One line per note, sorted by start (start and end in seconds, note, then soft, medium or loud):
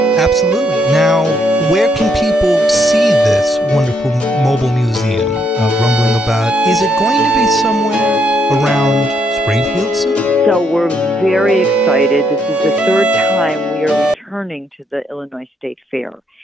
0.00 0.13 A2 medium
0.00 0.11 F#3 medium
0.00 0.12 A3 medium
0.00 0.13 C#4 medium
0.00 0.14 F#4 medium
0.00 0.54 B4 loud
0.12 0.72 F#3 medium
0.12 0.73 A3 medium
0.12 0.72 C#4 medium
0.12 0.71 F#4 medium
0.52 1.25 C#5 loud
0.72 0.87 A3 soft
0.72 0.88 C#4 soft
0.72 0.87 F#4 medium
0.87 1.24 F#3 medium
0.87 1.24 A3 medium
0.87 1.25 C#4 medium
0.87 1.26 F#4 medium
1.25 1.62 A2 medium
1.25 1.60 F#3 medium
1.25 1.61 A3 medium
1.25 1.62 C#4 medium
1.25 1.63 F#4 medium
1.25 2.02 C#5 loud
1.61 1.97 F#3 medium
1.61 1.98 A3 medium
1.61 1.99 C#4 medium
1.61 1.99 F#4 medium
1.98 2.20 B2 medium
1.98 2.21 F#3 medium
1.98 2.21 A3 medium
1.98 2.20 D4 medium
1.98 2.19 F#4 medium
1.98 4.22 D5 loud
2.20 2.59 A3 soft
2.20 2.58 D4 soft
2.20 2.56 F#4 medium
2.57 2.73 A3 soft
2.57 2.73 D4 soft
2.57 2.72 F#4 medium
2.73 3.10 B2 medium
2.73 3.08 F#3 medium
2.73 3.10 A3 medium
2.73 3.11 D4 medium
2.73 3.11 F#4 medium
3.10 3.69 F#3 medium
3.10 3.70 A3 medium
3.10 3.69 D4 medium
3.10 3.67 F#4 medium
3.69 3.84 A3 soft
3.69 3.85 D4 medium
3.69 3.84 F#4 medium
3.84 4.20 F#3 medium
3.84 4.20 A3 medium
3.84 4.21 D4 medium
3.84 4.21 F#4 medium
4.20 4.58 B2 medium
4.20 4.56 F#3 medium
4.20 4.57 A3 medium
4.20 4.58 D4 medium
4.20 4.59 F#4 medium
4.57 4.94 F#3 medium
4.57 4.94 A3 medium
4.57 4.95 D4 medium
4.57 4.96 F#4 medium
4.94 5.17 A2 medium
4.94 5.17 E3 medium
4.94 5.18 A3 medium
4.94 5.18 C#4 medium
4.94 5.16 A4 medium
5.18 5.56 A3 soft
5.18 5.55 C#4 soft
5.18 5.54 A4 soft
5.34 6.41 F#5 loud
5.55 5.69 A3 soft
5.55 5.69 C#4 soft
5.55 5.70 A4 medium
5.69 6.07 A2 medium
5.69 6.04 E3 medium
5.69 6.06 A3 medium
5.69 6.07 C#4 medium
5.69 6.08 A4 medium
6.06 6.66 E3 medium
6.06 6.67 A3 medium
6.06 6.66 C#4 medium
6.06 6.65 A4 medium
6.43 6.81 G#5 loud
6.66 6.80 A3 soft
6.66 6.81 C#4 soft
6.66 6.81 A4 medium
6.80 7.16 E3 medium
6.80 7.17 A3 medium
6.80 7.17 C#4 medium
6.80 7.18 A4 medium
6.80 7.92 A5 loud
7.17 7.55 A2 medium
7.17 7.53 E3 medium
7.17 7.54 A3 medium
7.17 7.56 C#4 medium
7.17 7.56 A4 medium
7.54 7.92 E3 medium
7.54 7.93 A3 medium
7.54 7.92 C#4 medium
7.54 7.94 A4 medium
7.92 8.15 G#2 medium
7.92 8.15 C#3 medium
7.92 8.15 G#3 medium
7.92 8.15 C#4 medium
7.92 8.14 E4 medium
7.92 8.13 G#4 medium
7.92 8.68 G#5 loud
8.14 8.53 G#3 soft
8.14 8.52 C#4 soft
8.14 8.51 E4 soft
8.14 8.50 G#4 soft
8.51 8.65 G#3 soft
8.51 8.66 C#4 soft
8.51 8.66 E4 medium
8.51 8.67 G#4 medium
8.66 9.04 G#2 medium
8.66 9.04 C#3 medium
8.66 9.01 G#3 medium
8.66 9.02 C#4 medium
8.66 9.03 E4 medium
8.66 9.04 G#4 medium
8.66 10.53 E5 medium
9.02 9.63 G#3 medium
9.02 9.63 C#4 medium
9.02 9.63 E4 medium
9.02 9.62 G#4 medium
9.63 9.76 G#3 soft
9.63 9.77 C#4 soft
9.63 9.78 E4 medium
9.63 9.78 G#4 medium
9.77 10.15 G#3 medium
9.77 10.16 C#4 medium
9.77 10.16 E4 medium
9.77 10.16 G#4 medium
10.15 10.53 G#2 medium
10.15 10.53 C#3 medium
10.15 10.51 G#3 medium
10.15 10.53 C#4 medium
10.15 10.53 E4 loud
10.15 10.54 G#4 loud
10.52 10.89 F#3 medium
10.52 10.89 A3 medium
10.52 10.90 C#4 medium
10.52 10.90 F#4 medium
10.90 11.49 A2 medium
10.90 11.50 F#3 medium
10.90 11.50 A3 medium
10.90 11.49 C#4 loud
10.90 11.47 F#4 medium
11.29 12.36 B4 medium
11.48 11.64 A3 soft
11.48 11.64 C#4 medium
11.48 11.64 F#4 medium
11.64 12.01 A2 medium
11.64 11.99 F#3 medium
11.64 12.01 A3 medium
11.64 12.02 C#4 medium
11.64 12.02 F#4 medium
12.00 12.36 F#3 medium
12.00 12.38 A3 medium
12.00 12.38 C#4 medium
12.00 12.39 F#4 medium
12.38 12.61 F#3 medium
12.38 12.61 A3 medium
12.38 12.60 C#4 medium
12.38 12.59 F#4 medium
12.38 12.80 C#5 loud
12.60 12.75 A3 soft
12.60 12.76 C#4 soft
12.60 12.75 F#4 medium
12.75 13.12 F#3 medium
12.75 13.13 A3 medium
12.75 13.13 C#4 medium
12.75 13.13 F#4 medium
12.75 13.52 E5 loud
13.13 13.50 A2 medium
13.13 13.47 F#3 medium
13.13 13.48 A3 medium
13.13 13.49 C#4 medium
13.13 13.50 F#4 medium
13.48 13.86 F#3 medium
13.48 13.87 A3 medium
13.48 13.88 C#4 medium
13.48 13.88 F#4 medium
13.87 14.10 B2 medium
13.87 14.10 F#3 medium
13.87 14.10 A3 medium
13.87 14.09 D4 medium
13.87 14.08 F#4 medium
13.87 14.14 D5 loud
14.09 14.14 D4 soft
14.09 14.14 F#4 soft